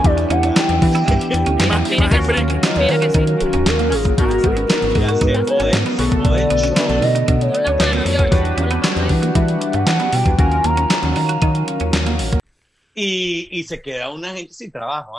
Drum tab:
HH |xxxxxxoxxxxxxxox|xxxxxxoxxxxxxxox|xxxxxxoxxxxxxxox|xxxxxxoxxxxxxxox|
CP |----x-------x---|----x-------x---|----x-------x---|----x-------x---|
SD |----o-------o---|----o-------o---|----o-------o---|----o-------o---|
BD |o-----o-o------o|o-------o------o|o-o---o-o------o|o-------o------o|

HH |xxxxxxoxxxxxxxox|xxxxxxoxxxxxxxox|
CP |----x-------x---|----x-------x---|
SD |----o-------o---|----o-------o---|
BD |o-----o-o------o|o-------o------o|